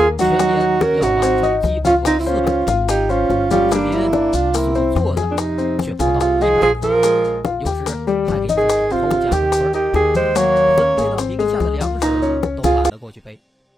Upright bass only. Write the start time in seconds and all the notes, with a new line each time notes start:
Already playing: D#2
1.01 G#1
1.63 C#2
2.67 G#1
3.30 G1
4.33 C2
4.95 F2
5.99 C2
6.62 A#1
7.65 D#2
8.28 G#1
9.31 D#2
9.94 D#2
10.97 G#1
11.60 C#2
12.64 C#2